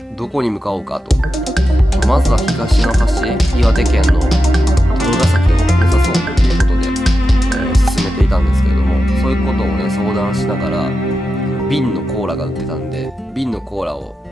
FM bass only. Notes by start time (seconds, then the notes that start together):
1.11 C2
1.57 C2
2.02 C2
2.25 G1
3.40 C2
3.86 C2
4.08 C2
4.31 C2
4.77 F2
5.23 F2
5.69 F2
5.91 C2
8.20 C2